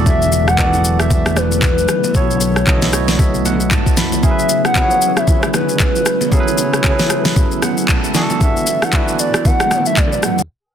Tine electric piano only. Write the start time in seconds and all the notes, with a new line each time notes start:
Already playing: E3 B3 F#4 A4 D5
0.58 E3 B3 F#4 G#4 D5
0.66 A4
2.14 B2 B3 E4 A4 C#5
2.67 B2 B3 E4 A4 D#5
2.94 C#5
3.20 E5
3.46 F#5
3.72 A5
3.98 B5
4.23 F#3 C#4 E4 G#4 A#4
4.31 B4
4.75 F#3 C#4 E4 G#4 B4
4.84 C#5
6.32 F#3 C#4 E4 G#4 A4
6.40 B4
6.84 F#3 C#4 E4 G#4 A4
6.92 B4
7.63 F#5
7.89 A5
8.14 E3 B3 D4 F#4 G#4
8.22 A4
8.92 E3 B3 D4 F#4 B4